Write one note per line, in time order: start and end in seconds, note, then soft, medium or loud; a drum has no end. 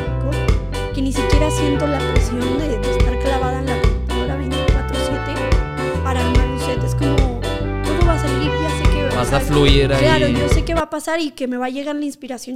0.00 0.71 C4 medium
0.00 0.71 E4 medium
0.07 0.42 B1 loud
0.32 0.45 D4 medium
0.32 0.46 G4 medium
0.32 0.46 B4 medium
0.32 closed hi-hat medium
0.48 0.85 F#1 medium
0.48 muted clean electric guitar stroke soft
0.48 kick loud
0.48 cross-stick loud
0.72 0.86 D4 medium
0.72 0.87 G4 medium
0.72 0.87 B4 medium
0.72 closed hi-hat loud
0.91 1.27 G1 medium
1.15 1.28 B3 medium
1.15 1.28 D4 medium
1.15 1.29 F#4 medium
1.15 1.29 G4 loud
1.15 1.71 G4 medium
1.15 1.29 B4 medium
1.15 1.71 B4 loud
1.15 closed hi-hat loud
1.15 tambourine medium
1.32 1.68 B1 medium
1.32 1.38 F#4 soft
1.32 1.38 G4 soft
1.32 kick loud
1.32 cross-stick medium
1.57 1.70 B3 medium
1.57 1.70 D4 medium
1.57 1.71 F#4 medium
1.57 1.71 G4 loud
1.57 1.71 B4 medium
1.57 closed hi-hat medium
1.57 tambourine medium
1.74 2.18 D2 loud
1.74 1.80 F#4 soft
1.74 2.17 F#4 medium
1.74 1.80 G4 soft
1.74 2.16 A4 loud
1.98 2.12 B3 medium
1.98 2.12 D4 medium
1.98 2.12 F#4 medium
1.98 2.13 F#4 medium
1.98 2.13 G4 medium
1.98 2.13 B4 medium
1.98 closed hi-hat medium
1.98 tambourine medium
2.16 2.52 F#1 loud
2.16 2.25 D4 medium
2.16 2.25 G4 medium
2.16 kick loud
2.16 cross-stick loud
2.27 2.31 A4 medium
2.33 2.60 E4 medium
2.33 2.59 G4 medium
2.40 2.54 B3 medium
2.40 2.54 D4 medium
2.40 2.55 F#4 medium
2.40 2.54 F#4 medium
2.40 2.55 G4 loud
2.40 2.55 B4 medium
2.40 closed hi-hat medium
2.40 tambourine medium
2.58 3.00 G1 loud
2.58 3.85 G4 medium
2.58 3.84 B4 medium
2.82 2.95 B3 medium
2.82 2.96 D4 medium
2.82 2.96 F#4 medium
2.82 2.97 F#4 medium
2.82 2.96 G4 loud
2.82 2.97 B4 medium
2.82 closed hi-hat medium
2.82 tambourine medium
2.99 3.36 B1 medium
2.99 3.05 F#4 soft
2.99 3.05 G4 soft
2.99 kick loud
2.99 cross-stick loud
3.25 3.38 B3 medium
3.25 3.38 D4 medium
3.25 3.38 F#4 medium
3.25 3.39 F#4 medium
3.25 3.38 G4 loud
3.25 3.39 B4 medium
3.25 closed hi-hat medium
3.25 tambourine medium
3.42 3.78 D2 loud
3.42 3.47 F#4 soft
3.42 3.47 G4 soft
3.67 3.80 B3 medium
3.67 3.80 D4 medium
3.67 3.81 F#4 medium
3.67 3.80 F#4 medium
3.67 3.80 G4 medium
3.67 3.81 B4 medium
3.67 closed hi-hat medium
3.67 tambourine medium
3.84 4.20 B1 loud
3.84 muted clean electric guitar stroke soft
3.84 kick loud
3.84 cross-stick loud
4.09 4.22 B3 medium
4.09 4.22 D4 medium
4.09 4.23 F#4 medium
4.09 4.22 F#4 medium
4.09 4.22 G4 medium
4.09 4.23 B4 medium
4.09 closed hi-hat loud
4.09 tambourine medium
4.27 4.62 D2 loud
4.27 4.66 D4 medium
4.27 4.66 F#4 medium
4.51 4.63 C4 medium
4.51 4.64 D4 medium
4.51 4.64 F#4 loud
4.51 4.65 F#4 medium
4.51 4.65 C5 loud
4.51 closed hi-hat loud
4.51 tambourine medium
4.68 5.04 C2 medium
4.68 4.73 D4 soft
4.68 4.92 F#4 medium
4.68 4.73 F#4 soft
4.68 4.92 A4 loud
4.68 kick loud
4.68 cross-stick loud
4.93 5.05 C4 loud
4.93 5.06 D4 medium
4.93 5.07 F#4 medium
4.93 5.06 F#4 medium
4.93 5.09 F#4 medium
4.93 5.09 A4 medium
4.93 5.07 C5 medium
4.93 closed hi-hat medium
4.93 tambourine medium
5.10 5.52 A1 loud
5.10 5.15 D4 soft
5.10 5.15 F#4 soft
5.10 5.34 F#4 medium
5.10 5.34 A4 loud
5.34 5.47 C4 medium
5.34 5.48 D4 medium
5.34 5.47 D4 medium
5.34 5.48 F#4 medium
5.34 5.49 F#4 medium
5.34 5.52 G4 medium
5.34 5.52 B4 medium
5.34 5.49 C5 medium
5.34 closed hi-hat medium
5.34 tambourine medium
5.52 5.87 D2 loud
5.52 5.57 D4 soft
5.52 5.57 F#4 soft
5.52 5.95 F#4 medium
5.52 5.94 A4 loud
5.52 kick loud
5.52 cross-stick loud
5.77 5.89 C4 medium
5.77 5.90 D4 medium
5.77 5.90 F#4 medium
5.77 5.90 F#4 loud
5.77 5.91 C5 medium
5.77 open hi-hat medium
5.77 tambourine medium
5.94 6.29 E2 medium
5.94 7.15 G4 medium
5.94 7.15 B4 loud
5.94 hi-hat pedal medium
6.18 6.31 G3 loud
6.18 6.31 D4 medium
6.18 6.31 E4 loud
6.18 6.32 G4 medium
6.18 6.33 B4 medium
6.18 closed hi-hat loud
6.18 tambourine medium
6.35 6.71 D2 medium
6.35 6.41 D4 soft
6.35 6.41 E4 soft
6.35 kick loud
6.35 cross-stick loud
6.60 6.73 G3 medium
6.60 6.73 D4 medium
6.60 6.73 E4 medium
6.60 6.74 G4 medium
6.60 6.74 B4 medium
6.60 closed hi-hat medium
6.60 tambourine medium
6.76 7.12 B1 loud
6.76 6.82 D4 soft
6.76 6.82 E4 soft
7.01 7.14 G3 medium
7.01 7.14 D4 medium
7.01 7.14 E4 loud
7.01 7.15 G4 loud
7.01 7.15 B4 medium
7.01 closed hi-hat medium
7.01 tambourine medium
7.18 7.54 F#1 medium
7.18 muted clean electric guitar stroke soft
7.18 kick loud
7.18 cross-stick loud
7.42 7.56 G3 medium
7.42 7.56 D4 medium
7.42 7.56 E4 medium
7.42 7.57 G4 medium
7.42 7.57 B4 medium
7.42 closed hi-hat loud
7.42 tambourine medium
7.60 7.95 G1 loud
7.60 7.85 D4 medium
7.60 7.86 G4 loud
7.84 7.97 G3 medium
7.84 7.98 B3 medium
7.84 7.98 D4 medium
7.84 7.98 F#4 medium
7.84 7.98 F#4 loud
7.84 7.99 B4 medium
7.84 closed hi-hat loud
7.84 tambourine medium
7.89 7.95 E4 medium
7.89 7.96 G4 medium
8.01 8.37 B1 medium
8.01 8.07 B3 soft
8.01 8.07 F#4 soft
8.01 8.42 F#4 medium
8.01 kick loud
8.01 cross-stick medium
8.05 8.43 A4 loud
8.26 8.39 G3 medium
8.26 8.39 B3 medium
8.26 8.40 D4 medium
8.26 8.40 F#4 medium
8.26 8.41 B4 medium
8.26 closed hi-hat loud
8.26 tambourine medium
8.43 8.87 D2 loud
8.43 8.49 B3 soft
8.43 8.49 F#4 soft
8.43 8.83 G4 medium
8.43 8.83 B4 loud
8.68 8.81 G3 medium
8.68 8.81 B3 medium
8.68 8.81 D4 medium
8.68 8.82 F#4 medium
8.68 8.82 B4 medium
8.68 closed hi-hat medium
8.68 tambourine medium
8.85 9.21 F#1 loud
8.85 8.91 B3 soft
8.85 8.91 F#4 soft
8.85 9.10 G4 medium
8.85 9.10 B4 loud
8.85 kick loud
8.85 cross-stick loud
9.09 9.23 G3 medium
9.09 9.23 B3 medium
9.09 9.23 D4 medium
9.09 9.23 F#4 medium
9.09 9.28 F#4 medium
9.09 9.28 A4 loud
9.09 9.24 B4 medium
9.09 closed hi-hat loud
9.09 tambourine medium
9.26 9.62 G1 medium
9.26 9.69 D4 medium
9.26 9.69 G4 medium
9.50 9.65 G3 medium
9.50 9.65 B3 medium
9.50 9.64 D4 medium
9.50 9.65 F#4 medium
9.50 9.65 B4 medium
9.50 closed hi-hat medium
9.50 tambourine medium
9.68 10.04 B1 medium
9.68 9.93 D4 medium
9.68 9.93 F#4 loud
9.68 kick loud
9.68 cross-stick medium
9.92 10.06 G3 medium
9.92 10.06 B3 medium
9.92 10.53 B3 medium
9.92 10.06 D4 medium
9.92 10.53 D4 medium
9.92 10.07 F#4 medium
9.92 10.06 F#4 loud
9.92 10.07 B4 medium
9.92 closed hi-hat medium
9.92 tambourine medium
10.10 10.46 D2 loud
10.10 10.15 B3 soft
10.10 10.15 F#4 soft
10.34 10.47 G3 medium
10.34 10.48 B3 medium
10.34 10.48 D4 medium
10.34 10.48 F#4 medium
10.34 10.49 B4 loud
10.34 closed hi-hat medium
10.34 tambourine medium
10.50 10.77 G1 loud
10.50 muted clean electric guitar stroke soft
10.50 kick loud
10.50 cross-stick loud
10.75 10.80 B1 medium
10.75 10.80 G3 medium
10.75 10.80 B3 medium
10.75 10.80 D4 medium
10.75 10.80 F#4 medium
10.75 10.80 F#4 loud
10.75 10.80 B4 loud
10.75 closed hi-hat medium
10.75 tambourine medium